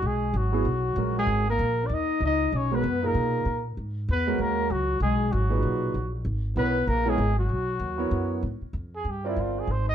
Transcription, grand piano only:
0.52 F#3 B3 E4 G#4
0.96 G#3 C#4 F#4 A#4
2.71 G#3 C#4 F#4 A#4
3.02 A#2 D#4 G#4 A#4
4.27 G#3 C#4 F#4 A#4
5.49 A#2 D#4 G#4 B4
6.57 B3 E4 A#4 C#5
7.06 B3 E4 A#4 C#5
7.98 B3 E4 A#4 C#5
9.24 C4 F4 A#4 D5

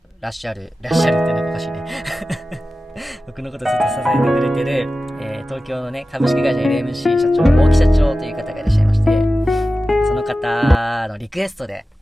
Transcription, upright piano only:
0.91 E3
0.95 B3
0.99 G#4
1.03 D#5
3.65 D#5 F#5
3.80 E5 G#5
4.05 G#5 B5
4.14 C#3
4.18 B3
4.22 F4
4.27 C#5
6.20 C#3 B3
6.24 F4 D#5
7.39 E3
7.43 B3
7.47 D#5
7.51 G4
7.58 G#4
10.62 C#3
10.67 C#4 F4

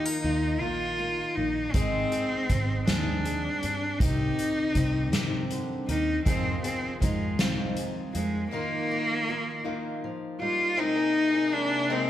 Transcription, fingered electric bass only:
0.24 D#2
0.62 A#1
1.37 A#1
1.75 G#1
2.49 G#1
2.88 D#2
3.64 G2
4.00 C2
4.75 C2
5.14 G2
5.88 D#2
6.26 F2
7.02 F2
7.39 C2
8.15 F2

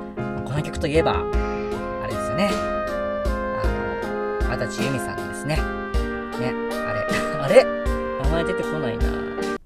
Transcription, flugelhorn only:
Already playing: C5
0.99 G#4
1.76 C5
2.13 D#5
2.89 D5
3.28 C5
3.67 A#4
4.05 G#4
4.44 G4
4.81 F4
5.58 G4
6.34 A#4
6.73 D#5
7.49 D5
7.86 C5
8.23 A#4
9.02 G4
9.42 G4

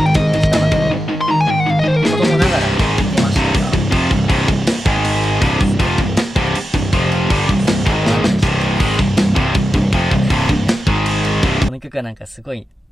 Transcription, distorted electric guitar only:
Already playing: G#2 D#3
0.15 G#2 D#3
0.34 G#2 D#3
0.54 G#2 D#3
0.71 G#2 D#3
0.91 G#2 D#3
1.08 G#2 D#3
1.28 G#2 D#3
1.47 G#2 D#3
1.66 G#2 D#3
1.84 G#2 D#3
2.04 G#2 D#3
2.23 G#2 D#3
2.42 C2 G2 C3
2.80 G#2 D#3 G#3
2.99 C2 G2
3.18 C2 G2
3.37 C2 G2 C3
3.55 C2 G2
3.73 C2 G2
3.91 F2 C3 F3
4.10 C2 G2
4.28 C2 G2 C3
4.49 C2 G2
4.86 G#2 D#3 G#3
5.42 C2 G2 C3
5.61 C2 G2
5.79 F2 C3 F3
5.99 C2 G2
6.18 muted distorted electric guitar stroke
6.36 C2 G2 C3
6.55 muted distorted electric guitar stroke
6.74 C2 G2
6.93 F2 C3 F3
7.31 G2 D3 G3
7.49 C2 G2
7.67 C2 G2
7.86 G#2 D#3 G#3
8.24 C2 G2
8.43 C2 G2 C3
8.79 G#2 D#3 G#3
8.99 C2 G2
9.17 C2 G2
9.35 C2 G2 C3
9.56 C2 G2
9.75 C2 G2
9.94 F2 C3 F3
10.13 C2 G2
10.30 C2 G2 C3
10.49 C2 G2
10.87 G#2 D#3 G#3
11.43 C2 G2 C3
11.62 C2 G2

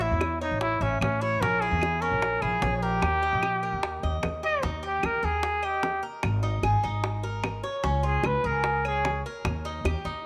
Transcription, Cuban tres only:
0.00 E5
0.41 C#5
0.81 E5
1.21 E4
1.42 C#4
1.62 E4
2.02 C#4
2.42 E4
2.62 C#5
2.82 A#4
3.23 D#5
3.63 A#4
4.03 D#5
4.43 G4
4.63 D#4
4.83 G4
5.23 A#4
5.63 D#5
6.03 A#4
6.43 D#4
6.63 G#4
6.84 D#4
7.23 A#4
7.63 C#5
7.83 C#4
8.03 F4
8.44 G#4
8.85 C#5
9.26 A#4
9.65 D#4
9.86 G4
10.05 D#4

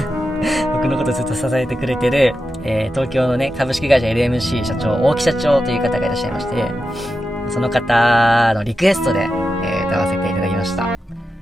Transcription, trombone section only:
0.10 D#4
1.62 B3
1.89 B3
2.14 F#3
2.41 E3
4.38 E4
4.77 B3
6.29 G#3
6.54 B3
6.79 G#3
7.05 G#3
8.93 E4
9.30 C#4
10.79 A#3

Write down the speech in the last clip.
僕のことずっと支えてくれてる、えー、東京のね、株式会社 LMC 社長、大木社長という方がいらっしゃいまして、その方のリクエストで、えー歌わせていただきました。